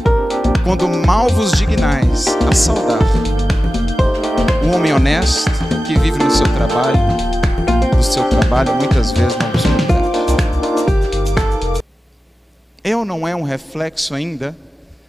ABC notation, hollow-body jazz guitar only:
X:1
M:4/4
L:1/16
Q:"Swing 16ths" 1/4=122
K:Cdor
V:1 name="Hollow-body jazz guitar"
B6 z8 z2 | z2 G6 A8 | c4 c8- c2 z2 | z2 D6 F6 F C- |
C12- C2 z2 | F8 G4 A4 |]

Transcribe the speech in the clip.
quando mal vos dignais a saudar o homem honesto que vive no seu trabalho, do seu trabalho, muitas vezes na obscuridade. É ou não é um reflexo ainda